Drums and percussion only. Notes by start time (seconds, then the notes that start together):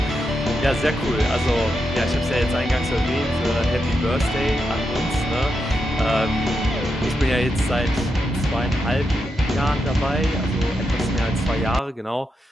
0.09 china
0.46 snare, china
0.64 kick
0.84 snare
1.03 snare
1.20 kick, china, crash
1.49 kick
1.59 china
1.96 snare, china
2.14 kick
2.33 china
2.42 kick
2.70 kick, china
2.98 kick
3.08 china
3.45 snare, china
3.64 kick
3.83 china
3.92 kick
4.20 kick, china
4.49 kick
4.58 china
4.95 snare, china
5.14 kick
5.33 china
5.42 kick
5.70 kick, china
5.99 kick
6.09 china
6.46 snare, china
6.65 kick
6.84 snare
7.02 snare
7.21 kick, crash
7.59 kick, crash
7.87 kick
7.97 snare, crash
8.15 kick
8.35 crash
8.44 kick
8.72 kick, crash
9.10 kick, crash
9.39 kick
9.49 snare, crash
9.67 kick
9.86 crash
9.95 kick
10.24 kick, crash
10.62 kick, crash
10.90 kick
10.99 snare, crash
11.18 kick
11.37 crash
11.46 kick
11.75 kick, crash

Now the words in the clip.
ja, sehr cool. Also, ja, ich habe es ja jetzt eingangs erwähnt. Äh, Happy Birthday an uns, ne? Ähm, ich bin ja jetzt seit zweieinhalb Jahren dabei, also etwas mehr als zwei Jahre, genau.